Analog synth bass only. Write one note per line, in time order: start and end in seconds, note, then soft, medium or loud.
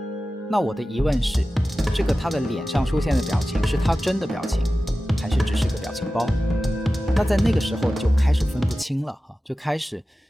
0.99 1.29 F1 loud
1.34 1.41 C2 loud
1.79 2.10 G#1 medium
2.09 2.19 F1 loud
2.75 3.06 F1 loud
3.11 3.17 C2 loud
3.55 3.87 G#1 medium
3.85 3.96 F1 loud
4.52 4.82 A1 loud
4.87 4.94 E1 loud
5.31 5.63 C2 medium
5.62 5.72 A1 medium
6.28 6.59 A1 loud
6.64 6.70 E1 loud
7.08 7.40 C2 medium
7.38 7.49 A1 loud
8.05 8.35 C#2 loud
8.40 8.47 G#1 loud